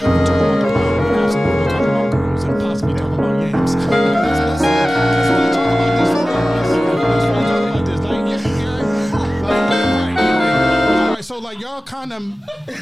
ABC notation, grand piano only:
X:1
M:4/4
L:1/8
Q:"Swing" 1/4=172
K:Bbm
V:1 name="Grand piano" clef=bass
[F,,,F,,]2 [A,B,D] z F,,,2 [A,B,D] z | F,,,2 [A,B,D] z F,,,2 [A,B,D] z | F,,,2 [A,B,D] z [F,,,F,,]2 [A,B,D] z | E,,2 [F,G,DE] z B,,,2 [F,G,DE] z |
B,,,2 [F,G,DE] z B,,,2 [F,G,DE] z | B,,,2 [A,B,D] z F,,,2 [A,B,D] z | F,,,2 [A,B,D] z F,,,2 [A,B,D] z | F,,2 [G,=A,EF] z C,,2 [G,A,EF] z |]